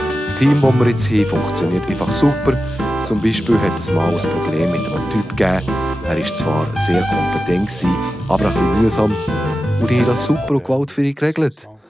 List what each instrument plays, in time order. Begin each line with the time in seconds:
Already playing: upright bass D2, transistor combo organ A3 D4 F#4, alto saxophone F#4
0.09 tenor saxophone D4, short guiro
0.27 upright bass F#2, high conga, long guiro
0.45 transistor combo organ A3 D4 F#4, tenor saxophone B3
0.63 upright bass A1, tenor saxophone A3, transistor combo organ A3 D4 F#4, high conga, low conga, short guiro
0.82 low conga, short guiro
0.99 upright bass G1, high conga, long guiro
1.17 alto saxophone A#4, high conga
1.35 transistor combo organ B3 D4 G4, alto saxophone D5, high conga, short guiro
1.53 alto saxophone A#4, short guiro
1.71 upright bass B1, alto saxophone G4, high conga, long guiro
1.89 alto saxophone D4, high conga
2.07 upright bass B1, transistor combo organ B3 D4 G4, alto saxophone D4, high conga, short guiro
2.25 short guiro
2.43 upright bass C2, high conga, long guiro
2.79 transistor combo organ C4 E4 G4, high conga, short guiro
2.98 short guiro
3.16 upright bass E2, high conga, long guiro
3.34 high conga
3.51 upright bass E2, transistor combo organ C4 E4 G4, high conga, low conga, short guiro
3.70 short guiro
3.87 upright bass G1, alto saxophone A#4, high conga, long guiro
3.99 alto saxophone G4
4.06 high conga
4.12 alto saxophone D5
4.23 transistor combo organ B3 D4 G4, alto saxophone A#4, high conga, short guiro
4.36 alto saxophone G4
4.42 short guiro
4.48 alto saxophone D5
4.60 upright bass B1, alto saxophone D5, high conga, long guiro
4.78 high conga
4.95 upright bass B1, transistor combo organ B3 D4 G4, high conga, short guiro
5.14 short guiro
5.32 upright bass C2, high conga, long guiro
5.67 transistor combo organ C4 E4 G4, high conga, short guiro
5.86 short guiro
6.04 upright bass E2, alto saxophone C5, high conga, long guiro
6.22 alto saxophone D5, high conga
6.40 upright bass A1, transistor combo organ C4 E4 G4, high conga, low conga, short guiro
6.58 short guiro
6.76 upright bass G1, alto saxophone G5, high conga, long guiro
6.94 alto saxophone G5, high conga
7.12 transistor combo organ B3 D4 G4, high conga, short guiro
7.30 short guiro
7.48 upright bass B1, high conga, long guiro
7.84 upright bass B1, transistor combo organ B3 D4 A4, high conga, short guiro
8.02 short guiro
8.20 upright bass C2, high conga, long guiro
8.38 alto saxophone E4, high conga
8.55 transistor combo organ C4 E4 G4, alto saxophone G4, high conga, short guiro
8.74 alto saxophone A4, short guiro
8.92 upright bass E2, alto saxophone G4, high conga, long guiro
9.10 alto saxophone A4
9.27 upright bass E2, transistor combo organ C4 E4 G4, alto saxophone B4, high conga, low conga, short guiro
9.45 alto saxophone A4, low conga, short guiro
9.63 upright bass G1, alto saxophone B4, high conga, long guiro
9.81 alto saxophone D5, high conga
9.99 transistor combo organ B3 D4 G4, alto saxophone B4, high conga, short guiro
10.18 alto saxophone D5, short guiro
10.35 upright bass B1, alto saxophone E5, high conga, long guiro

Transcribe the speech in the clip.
Das Team, das wir jetzt haben, funktioniert einfach super. Zum Beispiel hat es mal ein Problem mit einem Typ gegeben. Er war zwar sehr kompetent, aber ein bisschen mühsam. Und die haben das super und gewaltfrei geregelt